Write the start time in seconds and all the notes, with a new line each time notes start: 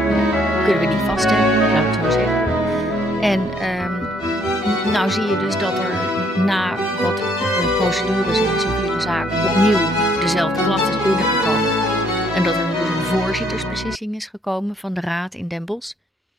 Already playing: C#2 G#3 C#4 E4 C#5 E5
0.12 D#4 E4 D#5
0.33 D#2 G#3 C#4 F#4 C#5 E5
0.54 F#3
0.74 C2 G#3 E4 G#4 D#5
1.17 A1 A2 A3 C#4 F#4 C#5 F#5
1.59 D#4 D#5
1.81 C#4 C#5
2.02 B1 B2 A3 B3 D#4 F#4 B4 D#5
2.24 E4 E5
2.46 E1 E2 G#3 B3 D#4 E4 G#4 B4 D#5
2.90 G#3 B3 E4 C#5 E5
3.12 B4
3.35 C#5
3.56 D#5
3.78 E2 G3 B3 G4 B4 E6
4.00 E2 G4 B4 E6
4.21 E2 E3 G3 B3 E4 G4 B4 E5 E6
4.42 E2 G3 G4 B4 G5 E6
4.63 E2 F#3 F#4 G4 B4 F#5 E6
4.85 E2 A3 G4 A4 B4 A5 E6
5.06 G2 E3 G3 B3 G4 B4 G5 E6
5.28 G2 D3 D4 G4 B4 D5 E6
5.49 G2 E3 B3 E4 G4 B4 E5 E6
5.70 G2 F#3 F#4 G4 B4 F#5 E6
5.91 G2 E3 B3 E4 G4 B4 E5 E6
6.13 G2 G4 B4 E6
6.34 G2 G3 B3 G4 B4 D6
6.56 G2 G4 B4 D6
6.77 G2 G3 B3 G4 B4 G5 D6
6.98 G2 B3 G4 B4 B5 D6
7.19 G2 A3 G4 A4 B4 A5 D6
7.41 G2 C4 G4 B4 C5 C6 D6
7.61 B1 G3 B3 G4 B4 B5 D6
7.82 B1 F#3 F#4 G4 B4 F#5 D6
8.03 B1 G3 B3 G4 B4 G5 D6
8.25 B1 A3 G4 A4 B4 A5 D6
8.45 B1 G3 B3 G4 B4 G5 D6
8.67 B1 G4 B4 D6
8.88 G#1 E3 B3 E4 B4 E6
9.09 E4 B4 E6
9.30 E3 B3 E4 B4 E5 E6
9.50 G#3 E4 G#4 B4 G#5 E6
9.72 E3 B3 E4 B4 E5 E6
9.93 G#3 E4 G#4 B4 G#5 E6
10.15 C#2 E3 C#4 E4 C#5 E6
10.36 E4 C#5 E6
10.57 F#3 E4 F#4 C#5 F#5 E6
10.78 A3 E4 A4 C#5 A5 E6
10.99 E3 G#3 C#4 E4 G#4 C#5 G#5 E6
11.21 B3 E4 B4 C#5 B5 E6
11.43 A1 E3 A3 C#4 E4 A4 C#5 A5 E6
11.65 E4 C#5 E6
11.86 G#3 E4 G#4 C#5 G#5 E6
12.07 F#3 E4 F#4 C#5 F#5 E6
12.29 E3 C#4 E4 C#5 E5 E6
12.51 E4 C#5 E6
12.73 B1 D#3 F#3 B3 D#4 F#4 B4 D#5 B5
12.96 F#4 B4 B5
13.18 F#3 F#4 B4 B5
13.40 G#3 F#4 B4 B5
13.61 F#3 F#4 B4 B5
13.84 A3 F#4 B4 B5